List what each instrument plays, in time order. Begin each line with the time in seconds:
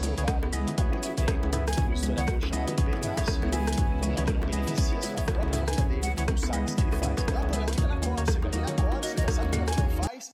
Already playing: sub bass C#2, string section C#3 E3 G#3 B3 E4, tine electric piano B3 E4 G#4 C#5
0.03 closed hi-hat, low bongo, muted conga, high conga, shaker
0.17 sub bass C#2, tine electric piano B3 E4 G#4 C#5, closed hi-hat, low conga, shaker
0.28 marimba C#4, kick, cross-stick, closed hi-hat, low bongo, muted conga, high conga, shaker
0.43 marimba B3, high bongo
0.53 sub bass C#2, marimba G#3, tine electric piano B3 E4 G#4 D#5, closed hi-hat, high conga, shaker
0.67 closed hi-hat, low bongo, muted conga, low conga, shaker
0.78 sub bass C#2, tine electric piano B3 E4 G#4 C#5, marimba F#4, kick, closed hi-hat, shaker
0.93 marimba C#4, low bongo, muted conga
1.03 marimba C#4, flute E5, closed hi-hat, shaker
1.17 sub bass C#2, tine electric piano B3 E4 G#4 C#5, marimba B4, flute E5, kick, closed hi-hat, low bongo, muted conga, low conga, shaker
1.28 marimba C#4, kick, cross-stick, closed hi-hat, shaker
1.43 sub bass C#2, high bongo, muted conga
1.53 tine electric piano B3 E4 G#4 E5, closed hi-hat, mid tom, high bongo, low bongo, shaker
1.68 flute G#5, cross-stick, closed hi-hat, shaker
1.73 closed hi-hat
1.77 sub bass C#2, tine electric piano B3 E4 G#4 C#5, marimba C#4, kick, closed hi-hat, mid tom, low bongo, muted conga, shaker
1.93 marimba B3
2.03 marimba G#3, closed hi-hat, low bongo, muted conga, high conga, shaker
2.17 sub bass C#2, tine electric piano B3 E4 G#4 C#5, flute F#5, closed hi-hat, low conga, shaker
2.27 marimba F#4, kick, cross-stick, closed hi-hat, muted conga, high conga, shaker
2.42 marimba C#4, high bongo, low bongo
2.53 sub bass C#2, tine electric piano B3 E4 G#4 D#5, marimba C#4, closed hi-hat, high conga, shaker
2.67 marimba B4, closed hi-hat, low bongo, muted conga, low conga, shaker
2.78 sub bass C#2, tine electric piano B3 E4 G#4 C#5, marimba C#4, kick, closed hi-hat, mid tom, shaker
2.92 high bongo, low bongo, muted conga
3.03 flute E5, closed hi-hat, mid tom, shaker
3.17 sub bass C#2, tine electric piano B3 E4 G#4 C#5, kick, closed hi-hat, high bongo, muted conga, shaker
3.28 marimba C#4, kick, cross-stick, closed hi-hat, low bongo, shaker
3.42 sub bass C#2, marimba B3, high bongo, muted conga
3.52 marimba G#3, tine electric piano B3 E4 G#4 E5, flute G#5, closed hi-hat, low bongo, high conga, shaker
3.67 cross-stick, closed hi-hat, shaker
3.73 closed hi-hat
3.78 sub bass C#2, tine electric piano B3 E4 G#4 C#5, marimba F#4, kick, closed hi-hat, mid tom, low bongo, muted conga, shaker
3.93 marimba C#4
4.03 marimba C#4, closed hi-hat, muted conga, high conga, shaker
4.17 sub bass C#2, tine electric piano B3 E4 G#4 C#5, marimba B4, closed hi-hat, low bongo, low conga, shaker
4.27 marimba C#4, kick, cross-stick, closed hi-hat, muted conga, high conga, shaker
4.42 high bongo, low bongo
4.52 sub bass C#2, tine electric piano B3 E4 G#4 D#5, closed hi-hat, high conga, shaker
4.67 closed hi-hat, low bongo, muted conga, low conga, shaker
4.77 sub bass C#2, tine electric piano B3 E4 G#4 C#5, marimba C#4, kick, closed hi-hat, shaker
4.92 marimba B3, muted conga
5.03 marimba G#3, flute E5, closed hi-hat, low bongo, shaker
5.17 sub bass C#2, tine electric piano B3 E4 G#4 C#5, flute E5, kick, closed hi-hat, muted conga, low conga, shaker
5.28 marimba F#4, kick, cross-stick, closed hi-hat, low bongo, shaker
5.42 sub bass C#2, marimba C#4, high bongo, muted conga
5.53 tine electric piano B3 E4 G#4 E5, marimba C#4, closed hi-hat, mid tom, high bongo, low bongo, shaker
5.67 marimba B4, flute G#5, cross-stick, closed hi-hat, shaker
5.73 closed hi-hat
5.78 sub bass C#2, tine electric piano B3 E4 G#4 C#5, marimba C#4, kick, closed hi-hat, mid tom, muted conga, shaker
5.93 low bongo
6.02 flute F#5, closed hi-hat, muted conga, high conga, shaker
6.17 sub bass C#2, tine electric piano B3 E4 G#4 C#5, flute F#5, closed hi-hat, low bongo, low conga, shaker
6.28 marimba C#4, kick, cross-stick, closed hi-hat, muted conga, high conga, shaker
6.43 marimba B3, high bongo, low bongo
6.52 sub bass C#2, marimba G#3, tine electric piano B3 E4 G#4 D#5, closed hi-hat, high conga, shaker
6.68 closed hi-hat, muted conga, low conga, shaker
6.77 sub bass C#2, tine electric piano B3 E4 G#4 C#5, marimba F#4, kick, closed hi-hat, mid tom, low bongo, shaker
6.92 marimba C#4, high bongo, muted conga
7.02 marimba C#4, closed hi-hat, mid tom, low bongo, shaker
7.17 sub bass C#2, tine electric piano B3 E4 G#4 C#5, marimba B4, kick, closed hi-hat, high bongo, muted conga, shaker
7.27 marimba C#4, kick, cross-stick, closed hi-hat, low bongo, shaker
7.42 sub bass C#2, high bongo, muted conga
7.53 tine electric piano B3 E4 G#4 E5, closed hi-hat, high conga, shaker
7.68 cross-stick, closed hi-hat, low bongo, shaker
7.73 closed hi-hat
7.77 sub bass D#2, string section D#3 F#3 A#3 C#4 F#4, tine electric piano A#3 D#4 F#4 C#5, marimba D#4, kick, closed hi-hat, mid tom, low bongo, muted conga, shaker
7.93 marimba C#4
8.02 marimba A#3, closed hi-hat, low bongo, muted conga, high conga, shaker
8.17 sub bass D#2, tine electric piano A#3 D#4 F#4 C#5, closed hi-hat, low conga, shaker
8.27 marimba G#4, kick, cross-stick, closed hi-hat, low bongo, muted conga, high conga, shaker
8.42 marimba D#4, high bongo
8.53 sub bass D#2, tine electric piano A#3 D#4 F#4 D#5, marimba D#4, closed hi-hat, high conga, shaker
8.67 marimba C#5, closed hi-hat, low bongo, muted conga, low conga, shaker
8.78 sub bass D#2, tine electric piano A#3 D#4 F#4 C#5, marimba D#4, kick, closed hi-hat, shaker
8.92 low bongo, muted conga
9.03 marimba F#4, flute D#5, closed hi-hat, shaker
9.17 sub bass D#2, tine electric piano A#3 D#4 F#4 C#5, flute D#5, kick, closed hi-hat, low bongo, muted conga, low conga, shaker
9.28 marimba D#4, kick, cross-stick, closed hi-hat, shaker
9.42 sub bass D#2, marimba C#4, high bongo, muted conga
9.52 tine electric piano A#3 D#4 F#4 F#5, marimba A#3, closed hi-hat, mid tom, high bongo, low bongo, shaker
9.67 flute G#5, cross-stick, closed hi-hat, shaker
9.72 closed hi-hat
9.77 sub bass D#2, tine electric piano A#3 D#4 F#4 C#5, marimba G#4, kick, closed hi-hat, mid tom, low bongo, muted conga, shaker
9.93 marimba D#4
10.02 marimba D#4, closed hi-hat, low bongo, muted conga, high conga, shaker